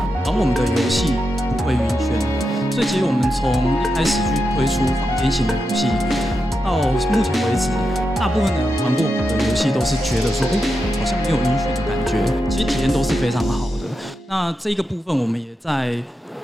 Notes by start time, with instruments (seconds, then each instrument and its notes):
Already playing: 808-style bass F#1, string section F#3 C#4 A#4, synth keys A#5
0.15 808-style bass F#2, synth keys F#5
0.25 808-style bass F#1, closed hi-hat
0.35 synth keys F#4
0.56 synth keys C#4, cross-stick, closed hi-hat
0.66 808-style bass F#2, closed hi-hat
0.76 synth keys A#3, snare, closed hi-hat
0.97 808-style bass F#1, synth keys F#3
1.07 closed hi-hat
1.18 synth keys A#5
1.38 synth keys F#5, closed hi-hat
1.59 808-style bass C#2, string section C#3 G#3 D#4, synth keys G#5, closed hi-hat
1.79 synth keys C#5
1.89 808-style bass C#2, closed hi-hat
2.00 synth keys D#4
2.20 synth keys C#4, closed hi-hat
2.41 synth keys G#3, closed hi-hat
2.61 synth keys C#3
2.72 closed hi-hat
2.82 synth keys G#5, snare, closed hi-hat
2.92 closed hi-hat
3.02 synth keys C#5
3.23 808-style bass F1, string section F3 C4 G#4, synth keys G#5, closed hi-hat
3.44 808-style bass G#1, synth keys F5, flute G#5
3.54 808-style bass F1, closed hi-hat
3.64 synth keys F4, flute A#5
3.85 synth keys C4, cross-stick, closed hi-hat
3.95 closed hi-hat
4.05 synth keys G#3, flute G#5, snare, closed hi-hat
4.26 808-style bass F1, synth keys F3
4.36 closed hi-hat
4.46 synth keys G#5
4.67 808-style bass G#1, synth keys F5, closed hi-hat
4.77 808-style bass F1
4.87 808-style bass F1, synth keys G#5, closed hi-hat
5.08 synth keys F5, flute F#5
5.18 808-style bass F1, closed hi-hat
5.29 synth keys F4
5.49 synth keys C4, cross-stick, closed hi-hat
5.69 synth keys G#3, flute F5, closed hi-hat
5.90 808-style bass F1, synth keys F3
6.00 closed hi-hat
6.11 synth keys G#5, snare
6.21 closed hi-hat
6.31 808-style bass F1, synth keys F5
6.52 808-style bass F#1, string section F#3 C#4 A#4, synth keys A#5, closed hi-hat
6.72 808-style bass F#2, flute F#5, synth keys F#5
6.83 808-style bass F#1, closed hi-hat
6.93 synth keys F#4, flute G#5
7.13 synth keys C#4, cross-stick, closed hi-hat
7.24 808-style bass F#2, closed hi-hat
7.34 synth keys A#3, flute F#5, snare, closed hi-hat
7.54 808-style bass F#1, synth keys F#3
7.65 closed hi-hat
7.75 synth keys A#5
7.96 synth keys F#5, closed hi-hat
8.16 808-style bass C#2, string section G#4 D#5, synth keys G#5, closed hi-hat
8.37 synth keys C#5, flute F5
8.47 808-style bass C#2, closed hi-hat
8.57 synth keys D#4
8.78 808-style bass C#3, synth keys C#4, closed hi-hat
8.98 synth keys G#3, flute D#5, closed hi-hat
9.19 808-style bass C2
9.29 closed hi-hat
9.39 synth keys G#5, snare, closed hi-hat
9.50 closed hi-hat
9.60 808-style bass C#3, synth keys C#5
9.81 808-style bass F1, string section F3 C4 G#4, synth keys F5, closed hi-hat, downlifter
10.01 808-style bass G#1, synth keys C5
10.11 808-style bass F1, closed hi-hat
10.17 closed hi-hat
10.22 synth keys G#4, closed hi-hat
10.27 closed hi-hat
10.42 synth keys F4, cross-stick, closed hi-hat
10.53 closed hi-hat
10.63 synth keys C4, snare, closed hi-hat
10.83 808-style bass F1, synth keys G#3
10.94 closed hi-hat
11.04 synth keys F5
11.24 synth keys C5, closed hi-hat
11.45 synth keys F5, closed hi-hat
11.65 808-style bass G#1, synth keys C5
11.76 closed hi-hat
11.86 808-style bass F1, synth keys G#4
12.06 808-style bass F1, synth keys F4, cross-stick, closed hi-hat
12.27 808-style bass G#1, synth keys C4, closed hi-hat
12.37 808-style bass F1
12.48 808-style bass F1, synth keys G#3
12.58 closed hi-hat
12.68 synth keys F5, snare
12.79 closed hi-hat
12.89 808-style bass F1, synth keys C5, open hi-hat
13.09 808-style bass F1, string section F3 C4 G#4, synth keys G#3 C4 F4, snare
13.40 808-style bass F1, synth keys G#3 C4 F4, crash